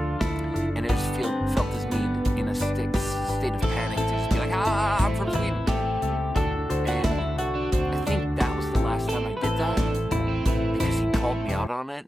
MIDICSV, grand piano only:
0, 0, Header, 1, 2, 480
1, 0, Start_track
1, 0, Tempo, 683371
1, 623, Time_signature, 4, 2, 24, 8
1, 8198, End_track
2, 0, Start_track
2, 0, Title_t, "Grand piano"
2, 0, Program_c, 0, 0
2, 0, Control_c, 0, 64, 127
2, 0, Note_on_c, 0, 62, 75
2, 0, Note_on_c, 0, 65, 70
2, 0, Note_on_c, 0, 69, 82
2, 74, Note_off_c, 0, 62, 0
2, 74, Note_off_c, 0, 65, 0
2, 74, Note_off_c, 0, 69, 0
2, 142, Note_on_c, 0, 69, 90
2, 143, Note_on_c, 0, 62, 80
2, 146, Note_on_c, 0, 65, 71
2, 311, Note_off_c, 0, 69, 0
2, 312, Note_off_c, 0, 62, 0
2, 313, Note_off_c, 0, 65, 0
2, 377, Note_on_c, 0, 69, 66
2, 378, Note_on_c, 0, 62, 62
2, 381, Note_on_c, 0, 65, 58
2, 549, Note_off_c, 0, 62, 0
2, 549, Note_off_c, 0, 69, 0
2, 551, Note_off_c, 0, 65, 0
2, 625, Note_on_c, 0, 71, 88
2, 627, Note_on_c, 0, 62, 76
2, 627, Note_on_c, 0, 67, 73
2, 628, Note_on_c, 0, 43, 54
2, 630, Note_on_c, 0, 50, 55
2, 632, Control_c, 0, 64, 0
2, 752, Control_c, 0, 64, 127
2, 793, Note_off_c, 0, 71, 0
2, 794, Note_off_c, 0, 62, 0
2, 794, Note_off_c, 0, 67, 0
2, 869, Note_on_c, 0, 62, 61
2, 870, Note_on_c, 0, 71, 69
2, 872, Note_on_c, 0, 67, 60
2, 1035, Note_off_c, 0, 62, 0
2, 1035, Note_off_c, 0, 71, 0
2, 1037, Note_off_c, 0, 67, 0
2, 1109, Note_on_c, 0, 62, 60
2, 1110, Note_on_c, 0, 67, 56
2, 1111, Note_on_c, 0, 69, 71
2, 1275, Note_off_c, 0, 62, 0
2, 1276, Note_off_c, 0, 67, 0
2, 1276, Note_off_c, 0, 69, 0
2, 1318, Note_off_c, 0, 43, 0
2, 1319, Note_off_c, 0, 50, 0
2, 1354, Note_on_c, 0, 67, 57
2, 1354, Note_on_c, 0, 71, 65
2, 1356, Note_on_c, 0, 62, 61
2, 1518, Note_off_c, 0, 67, 0
2, 1518, Note_off_c, 0, 71, 0
2, 1519, Note_off_c, 0, 62, 0
2, 1590, Note_on_c, 0, 62, 57
2, 1594, Note_on_c, 0, 67, 53
2, 1594, Note_on_c, 0, 71, 64
2, 1756, Note_off_c, 0, 62, 0
2, 1758, Note_off_c, 0, 67, 0
2, 1758, Note_off_c, 0, 71, 0
2, 1832, Note_on_c, 0, 67, 63
2, 1832, Note_on_c, 0, 71, 86
2, 1833, Note_on_c, 0, 62, 72
2, 1997, Note_off_c, 0, 67, 0
2, 1997, Note_off_c, 0, 71, 0
2, 1998, Note_off_c, 0, 62, 0
2, 2066, Note_on_c, 0, 62, 90
2, 2066, Note_on_c, 0, 67, 85
2, 2069, Note_on_c, 0, 71, 99
2, 2234, Note_off_c, 0, 62, 0
2, 2234, Note_off_c, 0, 67, 0
2, 2236, Note_off_c, 0, 71, 0
2, 2308, Note_on_c, 0, 71, 74
2, 2310, Note_on_c, 0, 67, 61
2, 2311, Note_on_c, 0, 62, 70
2, 2476, Note_off_c, 0, 71, 0
2, 2477, Note_off_c, 0, 62, 0
2, 2477, Note_off_c, 0, 67, 0
2, 2542, Note_on_c, 0, 52, 57
2, 2542, Note_on_c, 0, 64, 70
2, 2543, Note_on_c, 0, 60, 79
2, 2544, Note_on_c, 0, 45, 54
2, 2544, Note_on_c, 0, 69, 85
2, 2555, Control_c, 0, 64, 0
2, 2683, Control_c, 0, 64, 127
2, 2713, Note_off_c, 0, 60, 0
2, 2713, Note_off_c, 0, 64, 0
2, 2714, Note_off_c, 0, 69, 0
2, 2786, Note_on_c, 0, 69, 87
2, 2787, Note_on_c, 0, 60, 83
2, 2788, Note_on_c, 0, 64, 74
2, 2955, Note_off_c, 0, 60, 0
2, 2955, Note_off_c, 0, 69, 0
2, 2956, Note_off_c, 0, 64, 0
2, 3027, Note_on_c, 0, 64, 57
2, 3032, Note_on_c, 0, 60, 63
2, 3033, Note_on_c, 0, 69, 67
2, 3195, Note_off_c, 0, 64, 0
2, 3198, Note_off_c, 0, 60, 0
2, 3198, Note_off_c, 0, 69, 0
2, 3236, Note_off_c, 0, 52, 0
2, 3237, Note_off_c, 0, 45, 0
2, 3268, Note_on_c, 0, 60, 64
2, 3269, Note_on_c, 0, 64, 57
2, 3273, Note_on_c, 0, 69, 65
2, 3436, Note_off_c, 0, 60, 0
2, 3436, Note_off_c, 0, 64, 0
2, 3438, Note_off_c, 0, 69, 0
2, 3506, Note_on_c, 0, 72, 65
2, 3507, Note_on_c, 0, 60, 61
2, 3507, Note_on_c, 0, 64, 56
2, 3675, Note_off_c, 0, 60, 0
2, 3675, Note_off_c, 0, 64, 0
2, 3675, Note_off_c, 0, 72, 0
2, 3744, Note_on_c, 0, 60, 61
2, 3745, Note_on_c, 0, 64, 53
2, 3746, Note_on_c, 0, 71, 66
2, 3914, Note_off_c, 0, 60, 0
2, 3915, Note_off_c, 0, 64, 0
2, 3915, Note_off_c, 0, 71, 0
2, 3987, Note_on_c, 0, 64, 73
2, 3989, Note_on_c, 0, 60, 80
2, 3989, Note_on_c, 0, 69, 84
2, 4155, Note_off_c, 0, 64, 0
2, 4156, Note_off_c, 0, 69, 0
2, 4157, Note_off_c, 0, 60, 0
2, 4228, Note_on_c, 0, 60, 61
2, 4228, Note_on_c, 0, 64, 59
2, 4229, Note_on_c, 0, 69, 69
2, 4396, Note_off_c, 0, 60, 0
2, 4396, Note_off_c, 0, 64, 0
2, 4396, Note_off_c, 0, 69, 0
2, 4461, Note_on_c, 0, 45, 56
2, 4461, Note_on_c, 0, 62, 83
2, 4462, Note_on_c, 0, 66, 77
2, 4463, Note_on_c, 0, 69, 95
2, 4474, Control_c, 0, 64, 0
2, 4597, Control_c, 0, 64, 127
2, 4632, Note_off_c, 0, 62, 0
2, 4633, Note_off_c, 0, 66, 0
2, 4634, Note_off_c, 0, 69, 0
2, 4702, Note_on_c, 0, 62, 79
2, 4703, Note_on_c, 0, 66, 76
2, 4703, Note_on_c, 0, 72, 95
2, 4873, Note_off_c, 0, 62, 0
2, 4873, Note_off_c, 0, 66, 0
2, 4874, Note_off_c, 0, 72, 0
2, 4953, Note_on_c, 0, 66, 58
2, 4954, Note_on_c, 0, 62, 64
2, 4955, Note_on_c, 0, 69, 71
2, 5119, Note_off_c, 0, 62, 0
2, 5119, Note_off_c, 0, 66, 0
2, 5119, Note_off_c, 0, 69, 0
2, 5156, Note_off_c, 0, 45, 0
2, 5186, Note_on_c, 0, 62, 62
2, 5188, Note_on_c, 0, 66, 60
2, 5188, Note_on_c, 0, 69, 72
2, 5355, Note_off_c, 0, 62, 0
2, 5356, Note_off_c, 0, 66, 0
2, 5356, Note_off_c, 0, 69, 0
2, 5430, Note_on_c, 0, 62, 64
2, 5430, Note_on_c, 0, 66, 56
2, 5431, Note_on_c, 0, 72, 69
2, 5597, Note_off_c, 0, 62, 0
2, 5597, Note_off_c, 0, 66, 0
2, 5597, Note_off_c, 0, 72, 0
2, 5670, Note_on_c, 0, 62, 65
2, 5670, Note_on_c, 0, 69, 66
2, 5671, Note_on_c, 0, 66, 56
2, 5837, Note_off_c, 0, 62, 0
2, 5837, Note_off_c, 0, 66, 0
2, 5837, Note_off_c, 0, 69, 0
2, 5906, Note_on_c, 0, 62, 81
2, 5909, Note_on_c, 0, 66, 73
2, 5910, Note_on_c, 0, 69, 89
2, 6074, Note_off_c, 0, 62, 0
2, 6076, Note_off_c, 0, 66, 0
2, 6077, Note_off_c, 0, 69, 0
2, 6143, Note_on_c, 0, 45, 55
2, 6143, Note_on_c, 0, 69, 75
2, 6145, Note_on_c, 0, 52, 54
2, 6145, Note_on_c, 0, 64, 62
2, 6147, Note_on_c, 0, 60, 69
2, 6156, Control_c, 0, 64, 0
2, 6291, Control_c, 0, 64, 127
2, 6529, Note_off_c, 0, 64, 0
2, 6529, Note_off_c, 0, 69, 0
2, 6530, Note_off_c, 0, 60, 0
2, 6617, Note_on_c, 0, 60, 87
2, 6618, Note_on_c, 0, 64, 74
2, 6618, Note_on_c, 0, 71, 96
2, 6790, Note_off_c, 0, 60, 0
2, 6790, Note_off_c, 0, 64, 0
2, 6791, Note_off_c, 0, 71, 0
2, 6836, Note_off_c, 0, 45, 0
2, 6837, Note_off_c, 0, 52, 0
2, 6862, Note_on_c, 0, 64, 60
2, 6863, Note_on_c, 0, 69, 75
2, 6864, Note_on_c, 0, 60, 66
2, 7032, Note_off_c, 0, 64, 0
2, 7033, Note_off_c, 0, 60, 0
2, 7033, Note_off_c, 0, 69, 0
2, 7106, Note_on_c, 0, 64, 61
2, 7107, Note_on_c, 0, 60, 65
2, 7109, Note_on_c, 0, 69, 69
2, 7274, Note_off_c, 0, 64, 0
2, 7275, Note_off_c, 0, 60, 0
2, 7276, Note_off_c, 0, 69, 0
2, 7348, Note_on_c, 0, 64, 58
2, 7348, Note_on_c, 0, 71, 67
2, 7349, Note_on_c, 0, 60, 66
2, 7515, Note_off_c, 0, 60, 0
2, 7515, Note_off_c, 0, 64, 0
2, 7515, Note_off_c, 0, 71, 0
2, 7589, Note_on_c, 0, 60, 64
2, 7591, Note_on_c, 0, 69, 64
2, 7592, Note_on_c, 0, 64, 55
2, 7756, Note_off_c, 0, 60, 0
2, 7757, Note_off_c, 0, 64, 0
2, 7757, Note_off_c, 0, 69, 0
2, 7819, Note_on_c, 0, 64, 74
2, 7821, Note_on_c, 0, 69, 90
2, 7822, Note_on_c, 0, 60, 82
2, 7990, Note_off_c, 0, 64, 0
2, 7992, Note_off_c, 0, 60, 0
2, 7992, Note_off_c, 0, 69, 0
2, 8061, Note_on_c, 0, 64, 56
2, 8062, Note_on_c, 0, 60, 60
2, 8064, Note_on_c, 0, 67, 69
2, 8198, Note_off_c, 0, 60, 0
2, 8198, Note_off_c, 0, 64, 0
2, 8198, Note_off_c, 0, 67, 0
2, 8198, End_track
0, 0, End_of_file